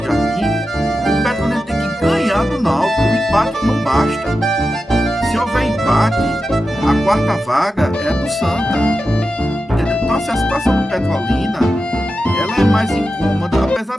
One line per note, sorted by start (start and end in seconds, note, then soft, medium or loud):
0.01 0.05 C#5 medium
0.01 0.06 E5 medium
0.08 0.23 D2 medium
0.08 0.23 D3 medium
0.08 0.22 E3 medium
0.08 0.22 A3 medium
0.08 0.23 D4 medium
0.08 0.23 F4 medium
0.08 0.39 D5 medium
0.08 0.39 F5 medium
0.41 0.55 A1 soft
0.41 0.55 A2 soft
0.41 0.55 E3 soft
0.41 0.55 A3 soft
0.41 0.55 D4 soft
0.41 0.55 F4 soft
0.41 0.63 E5 medium
0.41 0.64 G5 medium
0.65 1.02 D5 medium
0.65 1.07 F5 medium
0.74 0.87 D2 medium
0.74 0.87 D2 soft
0.74 0.87 D3 soft
0.74 0.87 E3 soft
0.74 0.87 A3 soft
0.74 0.87 D4 soft
0.74 0.87 F4 soft
0.90 1.05 C2 soft
0.94 0.98 B1 soft
0.94 1.02 C2 medium
1.01 1.06 C#2 medium
1.01 1.27 D5 medium
1.01 1.28 G5 medium
1.06 1.19 D2 medium
1.06 1.19 D3 medium
1.06 1.19 G3 medium
1.06 1.19 A#3 medium
1.06 1.19 G4 medium
1.28 1.51 C#5 medium
1.28 1.52 E5 medium
1.38 1.51 D2 medium
1.38 1.51 D2 soft
1.38 1.51 D3 soft
1.38 1.51 G3 soft
1.38 1.51 A#3 soft
1.38 1.51 G4 soft
1.52 1.60 A#4 medium
1.52 1.62 D5 medium
1.68 1.83 D2 medium
1.68 1.83 D2 soft
1.68 1.83 D3 medium
1.68 1.83 G3 soft
1.68 1.83 A#3 soft
1.68 1.83 G4 soft
1.68 1.99 D5 medium
1.68 1.99 F5 medium
2.00 2.15 E2 medium
2.00 2.15 D3 medium
2.00 2.15 E3 medium
2.00 2.15 G#3 medium
2.00 2.15 B3 medium
2.00 2.15 E4 medium
2.00 2.31 B4 medium
2.00 2.35 E5 medium
2.32 2.47 B1 medium
2.32 2.47 B2 soft
2.32 2.47 D3 soft
2.32 2.47 G#3 soft
2.32 2.47 B3 soft
2.32 2.47 E4 soft
2.32 2.48 B4 medium
2.32 2.48 D5 medium
2.48 2.56 B4 medium
2.48 2.57 D5 medium
2.64 2.79 E2 medium
2.64 2.79 E2 soft
2.64 2.79 D3 soft
2.64 2.79 E3 soft
2.64 2.79 G#3 soft
2.64 2.79 B3 soft
2.64 2.79 E4 soft
2.64 2.72 B4 medium
2.64 2.73 E5 medium
2.80 3.41 E5 medium
2.80 3.48 A5 medium
2.97 3.11 A1 medium
2.97 3.11 A2 medium
2.97 3.11 C#3 medium
2.97 3.11 E3 medium
2.97 3.11 A3 medium
2.97 3.11 E4 medium
3.30 3.43 E1 soft
3.30 3.43 E2 soft
3.30 3.43 C#3 soft
3.30 3.43 E3 soft
3.30 3.44 A3 soft
3.30 3.43 E4 soft
3.45 3.49 C#5 medium
3.45 3.49 E5 medium
3.53 3.83 A4 medium
3.53 3.84 D5 medium
3.62 3.75 A1 medium
3.62 3.75 A1 soft
3.62 3.75 A2 soft
3.62 3.75 C#3 soft
3.62 3.75 E3 soft
3.62 3.75 A3 soft
3.62 3.75 E4 soft
3.85 4.23 A4 medium
3.85 4.23 E5 medium
3.93 4.07 D2 medium
3.93 4.08 D2 medium
3.93 4.07 D3 medium
3.93 4.07 F3 medium
3.93 4.08 A3 medium
3.93 4.07 D4 medium
3.93 4.07 F4 medium
3.93 4.08 F4 medium
3.93 4.07 A4 medium
4.24 4.39 A1 medium
4.24 4.39 A1 soft
4.24 4.40 A2 soft
4.24 4.39 D3 soft
4.24 4.39 F3 soft
4.24 4.40 A3 soft
4.24 4.39 D4 soft
4.24 4.39 F4 soft
4.24 4.40 F4 soft
4.24 4.40 A4 soft
4.24 4.32 D5 medium
4.24 4.33 F5 medium
4.41 4.71 D5 medium
4.41 4.75 G5 medium
4.58 4.71 D2 soft
4.58 4.71 D2 medium
4.58 4.71 D3 soft
4.58 4.71 F3 soft
4.58 4.71 A3 soft
4.58 4.71 D4 soft
4.58 4.71 F4 soft
4.58 4.71 A4 soft
4.73 4.81 F5 medium
4.73 4.82 A5 medium
4.89 5.03 A#1 medium
4.89 5.04 A#2 medium
4.89 5.03 D3 medium
4.89 5.03 F3 medium
4.89 5.04 A#3 medium
4.89 5.03 D4 medium
4.89 5.03 F4 medium
4.89 5.04 F4 medium
4.89 5.03 A#4 medium
4.89 5.04 D5 medium
4.89 5.06 G5 loud
5.05 5.19 D5 medium
5.05 5.21 F5 medium
5.20 5.35 F1 medium
5.20 5.36 F1 soft
5.20 5.36 F2 soft
5.20 5.35 D3 soft
5.20 5.35 F3 soft
5.20 5.36 A#3 soft
5.20 5.35 D4 soft
5.20 5.35 F4 soft
5.20 5.36 F4 soft
5.20 5.35 A#4 soft
5.20 5.36 F5 medium
5.20 5.38 A#5 medium
5.36 5.40 D5 medium
5.36 5.42 F5 medium
5.45 5.75 A#4 medium
5.45 5.76 D5 medium
5.53 5.67 A#1 soft
5.53 5.67 A#1 medium
5.53 5.67 A#2 medium
5.53 5.67 D3 soft
5.53 5.67 F3 soft
5.53 5.67 A#3 soft
5.53 5.67 D4 soft
5.53 5.67 F4 soft
5.53 5.67 A#4 soft
5.70 5.85 G1 medium
5.74 5.78 F#1 soft
5.74 5.82 G1 medium
5.74 6.07 C#5 medium
5.78 5.86 G#1 medium
5.78 6.08 E5 medium
5.85 5.99 A1 medium
5.85 5.99 A2 medium
5.85 5.99 E3 medium
5.85 5.99 A3 medium
5.85 5.99 C#4 medium
5.85 5.99 G4 medium
5.85 5.99 A4 medium
6.09 6.39 C#5 medium
6.09 6.40 F5 medium
6.17 6.31 E1 medium
6.17 6.31 E2 medium
6.17 6.31 E3 soft
6.17 6.31 A3 soft
6.17 6.31 C#4 soft
6.17 6.31 G4 soft
6.17 6.31 A4 soft
6.42 6.45 E5 medium
6.42 6.46 G5 medium
6.49 6.63 A1 soft
6.49 6.63 A1 medium
6.49 6.63 A2 medium
6.49 6.63 E3 soft
6.49 6.63 A3 soft
6.49 6.63 C#4 soft
6.49 6.63 G4 soft
6.49 6.63 A4 soft
6.49 6.56 C#5 medium
6.49 6.58 E5 medium
6.65 6.73 B1 soft
6.65 6.81 C2 medium
6.65 7.42 A4 medium
6.65 7.42 D5 medium
6.73 6.77 C2 medium
6.78 6.82 C#2 medium
6.78 6.95 D2 medium
6.78 6.95 F3 medium
6.78 6.95 D4 medium
6.78 6.95 F4 medium
6.78 6.95 A4 medium
6.82 6.95 D3 medium
6.82 6.95 A3 medium
6.82 6.95 D4 medium
6.82 6.95 A4 medium
7.13 7.27 A1 medium
7.13 7.27 A1 soft
7.13 7.27 A2 soft
7.13 7.27 F3 soft
7.13 7.27 A3 soft
7.13 7.27 D4 soft
7.13 7.27 F4 soft
7.13 7.27 A4 soft
7.77 7.91 F2 medium
7.77 7.91 F3 medium
7.77 7.91 A3 medium
7.77 7.91 C4 medium
7.77 7.91 A4 medium
7.94 8.28 D5 medium
8.09 8.23 C2 medium
8.09 8.23 C3 medium
8.09 8.23 F3 soft
8.09 8.23 A3 soft
8.09 8.23 C4 soft
8.09 8.23 A4 medium
8.26 8.44 E5 medium
8.41 8.55 F2 medium
8.41 8.55 F3 medium
8.41 8.55 A3 soft
8.41 8.55 C4 soft
8.41 8.55 A4 medium
8.41 8.60 F5 medium
8.58 8.66 B1 soft
8.58 8.73 C2 medium
8.58 8.76 G5 medium
8.65 8.70 C2 medium
8.70 8.74 C#2 medium
8.70 8.87 D2 medium
8.70 8.87 D3 medium
8.70 8.87 F3 medium
8.74 8.87 D2 medium
8.74 8.87 A3 medium
8.74 8.88 F4 medium
8.74 9.01 F5 medium
8.99 9.06 D5 medium
9.05 9.19 A1 medium
9.05 9.19 A2 medium
9.05 9.19 D3 soft
9.05 9.19 F3 soft
9.05 9.19 A3 soft
9.05 9.19 F4 medium
9.05 9.24 D5 medium
9.22 9.54 F5 medium
9.38 9.52 D2 medium
9.38 9.52 D3 medium
9.38 9.52 F3 soft
9.38 9.52 A3 soft
9.38 9.52 F4 medium
9.69 9.83 A#1 medium
9.69 9.84 A#1 loud
9.69 9.83 A#2 medium
9.69 9.83 C#3 medium
9.69 9.83 F3 medium
9.69 9.83 A#3 medium
9.69 9.84 F4 medium
9.86 10.19 E5 medium
10.02 10.15 F1 medium
10.02 10.15 F2 medium
10.02 10.15 C#3 soft
10.02 10.15 F3 soft
10.02 10.15 A#3 soft
10.02 10.15 F4 soft
10.18 10.35 F5 medium
10.33 10.47 A#1 medium
10.33 10.47 A#2 medium
10.33 10.47 C#3 soft
10.33 10.47 F3 soft
10.33 10.47 A#3 soft
10.33 10.47 F4 medium
10.33 10.51 G5 loud
10.50 10.67 A5 medium
10.65 10.79 C2 medium
10.65 10.79 C3 medium
10.65 10.79 D3 medium
10.65 10.79 G3 medium
10.65 10.79 C4 medium
10.65 10.79 E4 medium
10.65 10.91 G5 medium
10.90 10.97 E5 medium
10.97 11.11 G1 medium
10.97 11.11 G2 soft
10.97 11.11 D3 soft
10.97 11.11 G3 soft
10.97 11.11 C4 soft
10.97 11.11 E4 medium
10.97 11.16 E5 medium
11.15 11.46 G5 medium
11.29 11.43 C2 medium
11.29 11.43 C3 soft
11.29 11.43 D3 soft
11.29 11.43 G3 soft
11.29 11.43 C4 soft
11.29 11.43 E4 soft
11.60 11.74 F2 medium
11.60 11.75 F2 medium
11.60 11.74 C3 medium
11.60 11.74 F3 medium
11.60 11.74 A3 medium
11.60 11.75 C4 medium
11.60 11.74 F4 medium
11.60 11.75 F4 medium
11.60 11.75 A4 medium
11.78 12.10 F5 medium
11.93 12.07 C2 medium
11.93 12.07 C3 medium
11.93 12.06 F3 soft
11.93 12.07 A3 soft
11.93 12.07 C4 soft
11.93 12.07 F4 soft
11.93 12.07 A4 soft
12.09 12.19 A5 medium
12.18 12.27 A#5 medium
12.25 12.39 F2 medium
12.25 12.39 C3 soft
12.25 12.39 F3 medium
12.25 12.39 A3 soft
12.25 12.38 C4 soft
12.25 12.39 F4 soft
12.25 12.39 A4 medium
12.25 12.50 C6 loud
12.49 12.59 A5 medium
12.56 12.71 G1 medium
12.56 12.71 G2 medium
12.56 12.70 D3 medium
12.56 12.71 G3 medium
12.56 12.70 B3 medium
12.56 12.70 D4 medium
12.56 12.71 G4 medium
12.56 12.71 B4 medium
12.56 12.90 G5 medium
12.89 13.02 D2 medium
12.89 13.03 D2 medium
12.89 13.03 D3 medium
12.89 13.03 G3 soft
12.89 13.03 B3 soft
12.89 13.03 D4 medium
12.89 13.03 G4 soft
12.89 13.03 G4 medium
12.89 13.03 B4 medium
12.89 13.08 F5 medium
13.06 13.37 G5 medium
13.21 13.34 G1 medium
13.21 13.34 G2 medium
13.21 13.34 D3 soft
13.21 13.34 G3 soft
13.21 13.34 B3 soft
13.21 13.34 D4 medium
13.21 13.34 G4 soft
13.21 13.35 G4 medium
13.21 13.34 B4 medium
13.52 13.66 C2 medium
13.52 13.66 C3 medium
13.52 13.66 E3 medium
13.52 13.66 A#3 medium
13.52 13.66 C4 medium
13.52 13.66 E4 medium
13.52 13.66 G4 medium
13.52 13.66 A#4 medium
13.68 13.77 C5 medium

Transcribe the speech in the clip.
Jardim, o Petrolina tem que ganhar do Náutico. O empate não basta. Se houver empate, a quarta vaga é do Santa. Entendeu? Então, assim, a situação do Petrolina ela é mais incômoda, apesar